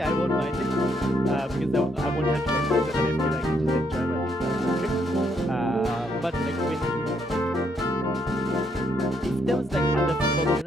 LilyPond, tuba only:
\new Staff \with { instrumentName = "Tuba" } { \clef bass \time 2/4 \key bes \major \tempo 4 = 124 c,4 c,4 | c,4 c,4 | d,4 d,4 | ees,4 ees,4 |
f,4 c,4 | f,4 c,4 | bes,,4 f,4 | bes,,4 f,4 |
c,4 c,4 | c,4 c,4 | d,4 d,4 | }